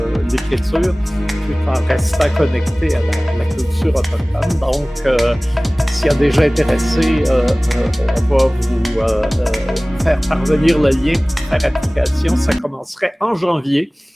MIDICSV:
0, 0, Header, 1, 4, 480
1, 0, Start_track
1, 0, Key_signature, -6, "minor"
1, 0, Tempo, 458015
1, 877, Time_signature, 4, 2, 24, 8
1, 13188, End_track
2, 0, Start_track
2, 0, Title_t, "String section"
2, 0, Program_c, 0, 48
2, 0, Note_on_c, 0, 49, 85
2, 0, Note_on_c, 0, 56, 83
2, 0, Note_on_c, 0, 63, 89
2, 0, Note_on_c, 0, 65, 79
2, 878, Note_off_c, 0, 49, 0
2, 1135, Note_on_c, 0, 71, 90
2, 1398, Note_on_c, 0, 70, 78
2, 2445, Note_off_c, 0, 65, 0
2, 4715, Note_on_c, 0, 51, 77
2, 4718, Note_off_c, 0, 56, 0
2, 4720, Note_off_c, 0, 71, 0
2, 5020, Note_on_c, 0, 65, 88
2, 5187, Note_on_c, 0, 58, 89
2, 5777, Note_off_c, 0, 70, 0
2, 5895, Note_on_c, 0, 66, 85
2, 6286, Note_off_c, 0, 63, 0
2, 8554, Note_on_c, 0, 47, 74
2, 8556, Note_off_c, 0, 51, 0
2, 8966, Note_on_c, 0, 54, 95
2, 9197, Note_off_c, 0, 65, 0
2, 9239, Note_on_c, 0, 61, 79
2, 9256, Note_off_c, 0, 66, 0
2, 9423, Note_on_c, 0, 63, 92
2, 9918, Note_off_c, 0, 58, 0
2, 12395, Note_off_c, 0, 47, 0
2, 12396, Note_on_c, 0, 49, 77
2, 12400, Note_off_c, 0, 54, 0
2, 12655, Note_on_c, 0, 56, 74
2, 12878, Note_on_c, 0, 65, 79
2, 13181, Note_off_c, 0, 61, 0
2, 13188, Note_off_c, 0, 49, 0
2, 13188, Note_off_c, 0, 56, 0
2, 13188, Note_off_c, 0, 63, 0
2, 13188, Note_off_c, 0, 65, 0
2, 13188, End_track
3, 0, Start_track
3, 0, Title_t, "Sub bass"
3, 0, Program_c, 1, 38
3, 0, Note_on_c, 1, 32, 100
3, 864, Note_off_c, 1, 32, 0
3, 877, Note_on_c, 1, 32, 101
3, 1586, Note_off_c, 1, 32, 0
3, 1595, Note_on_c, 1, 39, 97
3, 3505, Note_off_c, 1, 39, 0
3, 3518, Note_on_c, 1, 39, 101
3, 4475, Note_on_c, 1, 44, 101
3, 4491, Note_off_c, 1, 39, 0
3, 4703, Note_off_c, 1, 44, 0
3, 4721, Note_on_c, 1, 27, 102
3, 5428, Note_off_c, 1, 27, 0
3, 5434, Note_on_c, 1, 34, 98
3, 7345, Note_off_c, 1, 34, 0
3, 7358, Note_on_c, 1, 34, 100
3, 8547, Note_off_c, 1, 34, 0
3, 8559, Note_on_c, 1, 35, 105
3, 9267, Note_off_c, 1, 35, 0
3, 9277, Note_on_c, 1, 30, 103
3, 11186, Note_off_c, 1, 30, 0
3, 11199, Note_on_c, 1, 30, 99
3, 12387, Note_off_c, 1, 30, 0
3, 12399, Note_on_c, 1, 37, 102
3, 13107, Note_off_c, 1, 37, 0
3, 13116, Note_on_c, 1, 32, 98
3, 13188, Note_off_c, 1, 32, 0
3, 13188, End_track
4, 0, Start_track
4, 0, Title_t, "Drums"
4, 157, Note_on_c, 9, 36, 97
4, 262, Note_off_c, 9, 36, 0
4, 311, Note_on_c, 9, 82, 50
4, 396, Note_off_c, 9, 82, 0
4, 396, Note_on_c, 9, 26, 96
4, 396, Note_on_c, 9, 82, 49
4, 501, Note_off_c, 9, 26, 0
4, 501, Note_off_c, 9, 82, 0
4, 554, Note_on_c, 9, 36, 100
4, 659, Note_off_c, 9, 36, 0
4, 790, Note_on_c, 9, 77, 63
4, 875, Note_on_c, 9, 82, 56
4, 877, Note_on_c, 9, 36, 105
4, 895, Note_off_c, 9, 77, 0
4, 980, Note_off_c, 9, 82, 0
4, 982, Note_off_c, 9, 36, 0
4, 1115, Note_on_c, 9, 82, 51
4, 1220, Note_off_c, 9, 82, 0
4, 1354, Note_on_c, 9, 26, 102
4, 1354, Note_on_c, 9, 82, 56
4, 1459, Note_off_c, 9, 26, 0
4, 1459, Note_off_c, 9, 82, 0
4, 1837, Note_on_c, 9, 82, 52
4, 1941, Note_off_c, 9, 82, 0
4, 1994, Note_on_c, 9, 77, 65
4, 2080, Note_on_c, 9, 36, 99
4, 2099, Note_off_c, 9, 77, 0
4, 2184, Note_off_c, 9, 36, 0
4, 2234, Note_on_c, 9, 77, 54
4, 2234, Note_on_c, 9, 82, 55
4, 2318, Note_off_c, 9, 82, 0
4, 2318, Note_on_c, 9, 26, 97
4, 2318, Note_on_c, 9, 82, 57
4, 2339, Note_off_c, 9, 77, 0
4, 2423, Note_off_c, 9, 26, 0
4, 2423, Note_off_c, 9, 82, 0
4, 2475, Note_on_c, 9, 77, 59
4, 2580, Note_off_c, 9, 77, 0
4, 2794, Note_on_c, 9, 82, 57
4, 2800, Note_on_c, 9, 36, 106
4, 2899, Note_off_c, 9, 82, 0
4, 2905, Note_off_c, 9, 36, 0
4, 3038, Note_on_c, 9, 82, 54
4, 3143, Note_off_c, 9, 82, 0
4, 3279, Note_on_c, 9, 26, 104
4, 3279, Note_on_c, 9, 82, 58
4, 3384, Note_off_c, 9, 26, 0
4, 3384, Note_off_c, 9, 82, 0
4, 3436, Note_on_c, 9, 77, 39
4, 3540, Note_off_c, 9, 77, 0
4, 3673, Note_on_c, 9, 82, 31
4, 3677, Note_on_c, 9, 36, 60
4, 3758, Note_off_c, 9, 82, 0
4, 3758, Note_on_c, 9, 82, 52
4, 3782, Note_off_c, 9, 36, 0
4, 3863, Note_off_c, 9, 82, 0
4, 4000, Note_on_c, 9, 36, 100
4, 4104, Note_off_c, 9, 36, 0
4, 4153, Note_on_c, 9, 82, 56
4, 4237, Note_off_c, 9, 82, 0
4, 4237, Note_on_c, 9, 26, 104
4, 4237, Note_on_c, 9, 82, 55
4, 4342, Note_off_c, 9, 26, 0
4, 4342, Note_off_c, 9, 82, 0
4, 4396, Note_on_c, 9, 36, 98
4, 4501, Note_off_c, 9, 36, 0
4, 4637, Note_on_c, 9, 77, 70
4, 4637, Note_on_c, 9, 82, 32
4, 4718, Note_off_c, 9, 82, 0
4, 4718, Note_on_c, 9, 82, 59
4, 4719, Note_on_c, 9, 36, 115
4, 4741, Note_off_c, 9, 77, 0
4, 4823, Note_off_c, 9, 82, 0
4, 4824, Note_off_c, 9, 36, 0
4, 4958, Note_on_c, 9, 46, 71
4, 4958, Note_on_c, 9, 82, 60
4, 5063, Note_off_c, 9, 46, 0
4, 5063, Note_off_c, 9, 82, 0
4, 5198, Note_on_c, 9, 82, 62
4, 5303, Note_off_c, 9, 82, 0
4, 5437, Note_on_c, 9, 26, 107
4, 5437, Note_on_c, 9, 46, 76
4, 5541, Note_off_c, 9, 26, 0
4, 5541, Note_off_c, 9, 46, 0
4, 5597, Note_on_c, 9, 36, 61
4, 5680, Note_on_c, 9, 82, 54
4, 5702, Note_off_c, 9, 36, 0
4, 5785, Note_off_c, 9, 82, 0
4, 5835, Note_on_c, 9, 77, 68
4, 5918, Note_on_c, 9, 46, 72
4, 5920, Note_on_c, 9, 36, 106
4, 5940, Note_off_c, 9, 77, 0
4, 6023, Note_off_c, 9, 46, 0
4, 6024, Note_off_c, 9, 36, 0
4, 6075, Note_on_c, 9, 77, 54
4, 6075, Note_on_c, 9, 82, 62
4, 6158, Note_off_c, 9, 82, 0
4, 6158, Note_on_c, 9, 26, 101
4, 6158, Note_on_c, 9, 82, 60
4, 6180, Note_off_c, 9, 77, 0
4, 6263, Note_off_c, 9, 26, 0
4, 6263, Note_off_c, 9, 82, 0
4, 6317, Note_on_c, 9, 77, 66
4, 6398, Note_on_c, 9, 46, 75
4, 6422, Note_off_c, 9, 77, 0
4, 6503, Note_off_c, 9, 46, 0
4, 6640, Note_on_c, 9, 82, 61
4, 6641, Note_on_c, 9, 36, 115
4, 6745, Note_off_c, 9, 82, 0
4, 6746, Note_off_c, 9, 36, 0
4, 6880, Note_on_c, 9, 46, 68
4, 6880, Note_on_c, 9, 82, 57
4, 6985, Note_off_c, 9, 46, 0
4, 6985, Note_off_c, 9, 82, 0
4, 7119, Note_on_c, 9, 82, 62
4, 7224, Note_off_c, 9, 82, 0
4, 7361, Note_on_c, 9, 46, 73
4, 7466, Note_off_c, 9, 46, 0
4, 7518, Note_on_c, 9, 36, 65
4, 7601, Note_on_c, 9, 82, 57
4, 7623, Note_off_c, 9, 36, 0
4, 7706, Note_off_c, 9, 82, 0
4, 7840, Note_on_c, 9, 46, 71
4, 7841, Note_on_c, 9, 36, 116
4, 7944, Note_off_c, 9, 46, 0
4, 7946, Note_off_c, 9, 36, 0
4, 7997, Note_on_c, 9, 82, 59
4, 8079, Note_off_c, 9, 82, 0
4, 8079, Note_on_c, 9, 26, 112
4, 8079, Note_on_c, 9, 82, 58
4, 8184, Note_off_c, 9, 26, 0
4, 8184, Note_off_c, 9, 82, 0
4, 8238, Note_on_c, 9, 36, 108
4, 8316, Note_on_c, 9, 46, 74
4, 8343, Note_off_c, 9, 36, 0
4, 8421, Note_off_c, 9, 46, 0
4, 8473, Note_on_c, 9, 77, 66
4, 8556, Note_on_c, 9, 82, 60
4, 8560, Note_on_c, 9, 36, 123
4, 8578, Note_off_c, 9, 77, 0
4, 8661, Note_off_c, 9, 82, 0
4, 8665, Note_off_c, 9, 36, 0
4, 8797, Note_on_c, 9, 46, 69
4, 8797, Note_on_c, 9, 82, 55
4, 8902, Note_off_c, 9, 46, 0
4, 8902, Note_off_c, 9, 82, 0
4, 9036, Note_on_c, 9, 82, 59
4, 9141, Note_off_c, 9, 82, 0
4, 9275, Note_on_c, 9, 26, 116
4, 9275, Note_on_c, 9, 46, 73
4, 9380, Note_off_c, 9, 26, 0
4, 9380, Note_off_c, 9, 46, 0
4, 9439, Note_on_c, 9, 36, 64
4, 9516, Note_on_c, 9, 82, 59
4, 9544, Note_off_c, 9, 36, 0
4, 9621, Note_off_c, 9, 82, 0
4, 9676, Note_on_c, 9, 77, 64
4, 9759, Note_on_c, 9, 46, 68
4, 9761, Note_on_c, 9, 36, 115
4, 9781, Note_off_c, 9, 77, 0
4, 9864, Note_off_c, 9, 46, 0
4, 9866, Note_off_c, 9, 36, 0
4, 9916, Note_on_c, 9, 77, 50
4, 9916, Note_on_c, 9, 82, 59
4, 9997, Note_off_c, 9, 82, 0
4, 9997, Note_on_c, 9, 26, 113
4, 9997, Note_on_c, 9, 82, 57
4, 10021, Note_off_c, 9, 77, 0
4, 10101, Note_off_c, 9, 26, 0
4, 10101, Note_off_c, 9, 82, 0
4, 10151, Note_on_c, 9, 77, 59
4, 10232, Note_on_c, 9, 46, 70
4, 10256, Note_off_c, 9, 77, 0
4, 10337, Note_off_c, 9, 46, 0
4, 10478, Note_on_c, 9, 82, 57
4, 10481, Note_on_c, 9, 36, 118
4, 10583, Note_off_c, 9, 82, 0
4, 10586, Note_off_c, 9, 36, 0
4, 10719, Note_on_c, 9, 46, 71
4, 10719, Note_on_c, 9, 82, 54
4, 10824, Note_off_c, 9, 46, 0
4, 10824, Note_off_c, 9, 82, 0
4, 10960, Note_on_c, 9, 82, 58
4, 11065, Note_off_c, 9, 82, 0
4, 11198, Note_on_c, 9, 46, 76
4, 11302, Note_off_c, 9, 46, 0
4, 11357, Note_on_c, 9, 36, 66
4, 11441, Note_on_c, 9, 82, 53
4, 11462, Note_off_c, 9, 36, 0
4, 11545, Note_off_c, 9, 82, 0
4, 11679, Note_on_c, 9, 36, 110
4, 11680, Note_on_c, 9, 46, 69
4, 11784, Note_off_c, 9, 36, 0
4, 11785, Note_off_c, 9, 46, 0
4, 11834, Note_on_c, 9, 82, 55
4, 11916, Note_off_c, 9, 82, 0
4, 11916, Note_on_c, 9, 26, 107
4, 11916, Note_on_c, 9, 82, 55
4, 12021, Note_off_c, 9, 26, 0
4, 12021, Note_off_c, 9, 82, 0
4, 12076, Note_on_c, 9, 36, 106
4, 12157, Note_on_c, 9, 46, 72
4, 12181, Note_off_c, 9, 36, 0
4, 12262, Note_off_c, 9, 46, 0
4, 12317, Note_on_c, 9, 77, 63
4, 12398, Note_on_c, 9, 82, 54
4, 12400, Note_on_c, 9, 36, 114
4, 12421, Note_off_c, 9, 77, 0
4, 12503, Note_off_c, 9, 82, 0
4, 12504, Note_off_c, 9, 36, 0
4, 12638, Note_on_c, 9, 46, 71
4, 12638, Note_on_c, 9, 82, 52
4, 12742, Note_off_c, 9, 46, 0
4, 12742, Note_off_c, 9, 82, 0
4, 12875, Note_on_c, 9, 82, 54
4, 12979, Note_off_c, 9, 82, 0
4, 13115, Note_on_c, 9, 26, 114
4, 13115, Note_on_c, 9, 46, 74
4, 13188, Note_off_c, 9, 26, 0
4, 13188, Note_off_c, 9, 46, 0
4, 13188, End_track
0, 0, End_of_file